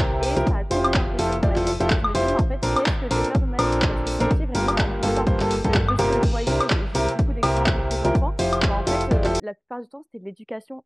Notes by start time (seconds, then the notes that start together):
Already playing: C2 C3 C4 E4 G4 A#4
0.23 open hi-hat
0.36 C2 F3 C4 E4 G4 A#4, closed hi-hat
0.47 kick, closed hi-hat
0.71 F1 F3 E4 F4 G4 C5, open hi-hat
0.84 closed hi-hat, high woodblock
0.94 kick, clap, closed hi-hat
1.19 F1 F3 E4 F4 G4 A4, open hi-hat
1.32 closed hi-hat
1.43 F1 F3 E4 F4 G4 D5, kick, closed hi-hat
1.56 F1 F3 E4 F4 G4 A4, clap, open hi-hat
1.67 open hi-hat
1.80 F1 F3 E4 F4 G4 A4, closed hi-hat
1.90 kick, clap, closed hi-hat
2.04 high woodblock
2.15 F1 E4 F4 G4 C5, open hi-hat
2.28 closed hi-hat
2.39 kick, closed hi-hat
2.63 A#1 A#2 C4 D4 A4 A#4, open hi-hat
2.76 closed hi-hat, high woodblock
2.86 kick, clap, closed hi-hat
3.11 A#1 A#2 C4 D4 A4 A#4, open hi-hat
3.24 closed hi-hat
3.35 kick, closed hi-hat
3.59 A#1 A#2 C4 D4 A4 A#4, open hi-hat, high woodblock
3.73 closed hi-hat
3.82 kick, clap, closed hi-hat
4.07 open hi-hat
4.20 A#1 C4 D4 A4 A#4, closed hi-hat
4.31 kick, closed hi-hat
4.55 G1 G2 A#3 F4 G4 A#4, open hi-hat
4.68 closed hi-hat, high woodblock
4.78 kick, clap, closed hi-hat
5.03 G1 G2 A#3 F4 G4 A4, open hi-hat
5.17 closed hi-hat
5.27 G1 G2 A#3 F4 G4 C5, kick, closed hi-hat
5.40 G1 G2 A#3 F4 G4 A4, clap, open hi-hat
5.51 open hi-hat
5.64 G2 A#3 F4 G4 A4, kick, closed hi-hat
5.74 kick, clap, closed hi-hat
5.88 high woodblock
5.99 G1 C3 A#3 F4 G4 A#4, open hi-hat
6.12 closed hi-hat
6.23 kick, closed hi-hat, crash
6.47 C2 C3 C4 E4 G4 A#4, open hi-hat
6.61 closed hi-hat, high woodblock
6.70 kick, clap, closed hi-hat
6.95 C2 C3 C4 E4 G4 A#4, open hi-hat
7.09 closed hi-hat
7.19 kick, closed hi-hat
7.43 C2 C3 C4 E4 G4 A#4, open hi-hat, high woodblock
7.57 closed hi-hat
7.66 kick, clap, closed hi-hat
7.91 open hi-hat
8.05 C2 F3 C4 E4 G4 A#4, closed hi-hat
8.15 kick, closed hi-hat
8.39 F1 F3 E4 F4 G4 C5, open hi-hat
8.53 closed hi-hat, high woodblock
8.62 kick, clap, closed hi-hat
8.87 F1 F3 E4 F4 G4 A4, open hi-hat
9.01 closed hi-hat
9.11 F1 F3 E4 F4 G4 D5, kick, closed hi-hat
9.24 F1 F3 E4 F4 G4 A4, clap, open hi-hat
9.35 open hi-hat